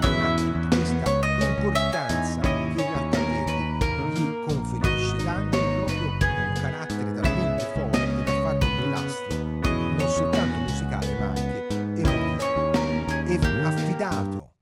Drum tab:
HH |xxxxxxx|xxxxxxx|xxxxxxx|xxxxxxx|
SD |--o----|--o----|--oo---|--oo---|
BD |o------|o---o--|o---o--|o---o--|

HH |xxxxxxx|xxxxxxx|
SD |--o----|--o--o-|
BD |o------|o---o--|